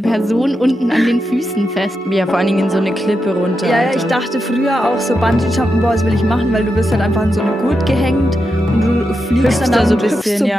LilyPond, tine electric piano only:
\new Staff \with { instrumentName = "Tine electric piano" } { \time 4/4 \key d \major \tempo 4 = 94 <fis cis' d' e' a'>2.~ <fis cis' d' e' a'>8 <fis cis' d' e' a'>8 | <g b d' e' a'>2.~ <g b d' e' a'>8 <g b d' e' a'>8 | <g c' e' f' a'>2.~ <g c' e' f' a'>8 <g c' e' f' a'>8 | <g d' e' fis' b'>2~ <g d' e' fis' b'>8. <g d' e' fis' cis''>16 r16 <g d' e' fis' b'>8. | }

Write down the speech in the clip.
Person unten an den Füßen fest. Ja, vor allen Dingen in so eine Klippe runter. Ja, ja, Alter. ich dachte früher auch so Bungee-Jumpen, boah, das will ich machen, weil du wirst halt einfach in so eine Gurt gehängt und du fliegst Hüpfst dann da so und ein hüpfst bisschen, so, ja.